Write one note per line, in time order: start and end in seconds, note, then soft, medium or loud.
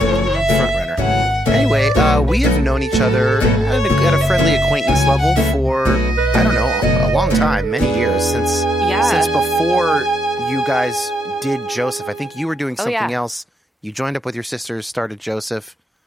0.00 0.78 F#1 medium
0.00 0.22 C#3 medium
0.00 0.22 E3 medium
0.00 0.23 F#3 medium
0.00 0.23 A3 medium
0.00 0.23 C#4 medium
0.00 0.24 E4 medium
0.00 0.23 F#4 medium
0.00 0.24 A4 medium
0.00 0.36 C#5 medium
0.35 0.82 E5 loud
0.49 0.61 C#3 medium
0.49 0.61 E3 medium
0.49 0.61 F#3 medium
0.49 0.61 A3 medium
0.49 0.61 C#4 medium
0.49 0.62 E4 loud
0.49 0.61 F#4 medium
0.49 0.62 A4 medium
0.97 1.39 G#1 medium
0.97 1.20 C#3 medium
0.97 1.20 E3 medium
0.97 1.20 F#3 medium
0.97 1.20 A3 medium
0.97 1.20 C#4 medium
0.97 1.20 E4 medium
0.97 1.21 F#4 medium
0.97 1.21 A4 medium
0.97 1.44 F#5 medium
1.46 1.88 A1 medium
1.46 1.58 C#3 medium
1.46 1.58 E3 medium
1.46 1.58 F#3 medium
1.46 1.58 A3 medium
1.46 1.58 C#4 medium
1.46 1.58 E4 loud
1.46 1.58 F#4 medium
1.46 1.59 A4 medium
1.46 1.77 E5 medium
1.80 1.95 D5 medium
1.94 2.73 B1 medium
1.94 2.17 B2 medium
1.94 2.17 F#3 medium
1.94 2.17 A3 medium
1.94 2.17 D#4 medium
1.94 2.17 F#4 medium
1.94 2.17 B4 medium
1.94 2.10 C#5 loud
2.28 2.35 B4 medium
2.43 2.55 B2 medium
2.43 2.56 F#3 medium
2.43 2.55 A3 medium
2.43 2.56 D#4 medium
2.43 2.56 F#4 medium
2.43 3.74 A4 medium
2.43 2.56 B4 medium
2.92 3.34 A1 medium
2.92 3.15 B2 medium
2.92 3.15 F#3 medium
2.92 3.15 A3 medium
2.92 3.15 D#4 medium
2.92 3.15 F#4 medium
2.92 3.15 B4 medium
3.42 3.83 G#1 medium
3.42 3.54 B2 medium
3.42 3.53 F#3 medium
3.42 3.54 A3 medium
3.42 3.54 D#4 medium
3.42 3.54 F#4 medium
3.42 3.54 B4 medium
3.72 4.23 C#5 loud
3.89 4.68 F#1 medium
3.89 4.12 C#3 medium
3.89 4.12 E3 medium
3.89 4.13 F#3 medium
3.89 4.12 A3 medium
3.89 4.13 C#4 medium
3.89 4.13 E4 medium
3.89 4.12 F#4 medium
3.89 4.14 A4 medium
4.21 4.89 E5 loud
4.38 4.50 C#3 medium
4.38 4.51 E3 medium
4.38 4.51 F#3 medium
4.38 4.51 A3 medium
4.38 4.51 C#4 medium
4.38 4.51 E4 medium
4.38 4.51 F#4 medium
4.38 4.52 A4 medium
4.88 5.66 C#2 medium
4.88 5.10 C#3 medium
4.88 5.10 E3 medium
4.88 5.10 F#3 medium
4.88 5.10 A3 medium
4.88 5.10 C#4 medium
4.88 5.11 E4 medium
4.88 5.10 F#4 medium
4.88 5.11 A4 medium
4.88 5.18 G#5 loud
5.19 5.35 F#5 medium
5.36 5.48 C#3 medium
5.36 5.48 E3 medium
5.36 5.48 F#3 medium
5.36 5.48 A3 medium
5.36 5.48 C#4 medium
5.36 5.49 E4 medium
5.36 5.49 F#4 medium
5.36 5.49 A4 medium
5.36 5.51 E5 medium
5.69 7.60 D#5 medium
5.85 6.63 B1 medium
5.85 6.07 B2 medium
5.85 6.08 F#3 medium
5.85 6.08 A3 medium
5.85 6.08 D#4 medium
5.85 6.08 F#4 medium
5.85 6.08 B4 medium
6.18 6.84 B4 medium
6.34 6.46 B2 medium
6.34 6.46 F#3 medium
6.34 6.46 A3 medium
6.34 6.46 D#4 medium
6.34 6.46 F#4 medium
6.34 6.46 B4 medium
6.82 7.61 F#1 medium
6.82 7.05 B2 medium
6.82 7.05 F#3 medium
6.82 7.05 A3 medium
6.82 7.05 D#4 medium
6.82 7.05 F#4 medium
6.82 7.05 B4 medium
6.82 7.16 D#5 medium
7.15 7.33 C#5 medium
7.31 7.43 B2 medium
7.31 7.43 F#3 medium
7.31 7.43 A3 medium
7.31 7.43 D#4 medium
7.31 7.44 F#4 medium
7.31 7.43 B4 medium
7.31 7.65 B4 medium
7.63 7.81 A4 medium
7.79 12.36 E2 medium
7.79 12.39 E3 medium
7.79 12.41 B3 medium
7.79 12.42 D4 medium
7.79 12.37 G#4 medium
7.79 12.42 G#4 medium
7.79 12.38 G#5 medium
7.83 12.43 B4 medium